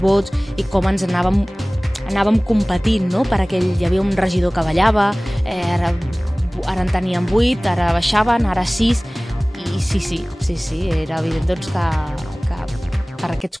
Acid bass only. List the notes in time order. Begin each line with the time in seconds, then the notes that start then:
0.08 G1
0.22 G2
0.33 G2
0.47 A#2
0.58 A#2
0.72 F2
0.83 G3
0.97 C3
1.08 A#2
1.34 G1
1.48 G3
1.59 C3
1.73 F2
1.98 C3
2.09 G1
2.23 G2
2.35 G2
2.49 A#2
2.60 A#2
2.74 F2
2.85 G3
2.99 C3
3.10 A#2
3.35 G1
3.50 G3
3.61 C3
3.75 F2
4.00 C3
4.11 G1
4.25 G2
4.36 G2
4.50 A#2
4.61 A#2
4.76 F2
4.87 G3
5.01 C3
5.12 A#2
5.37 G1
5.51 G3
5.62 C3
5.76 F2
6.02 C3
6.13 G1
6.27 G2
6.38 G2
6.52 A#2
6.63 A#2
6.77 F2
6.88 G3
7.03 C3
7.14 A#2
7.39 G1
7.53 G3
7.64 C3
7.78 F2
8.03 C3
8.14 G1
8.29 G2
8.40 G2
8.54 A#2
8.65 A#2
8.79 F2
8.90 G3
9.04 C3
9.15 A#2
9.40 G1
9.54 G3
9.66 C3
9.80 F2
10.05 C3
10.16 G1
10.30 G2
10.41 G2
10.55 A#2
10.67 A#2
10.81 F2
10.92 G3
11.06 C3
11.17 A#2
11.42 G1
11.56 G3
11.67 C3
11.81 F2
12.07 C3
12.18 G1
12.32 G2
12.43 G2
12.57 A#2
12.68 A#2
12.82 F2
12.94 G3
13.08 C3
13.19 A#2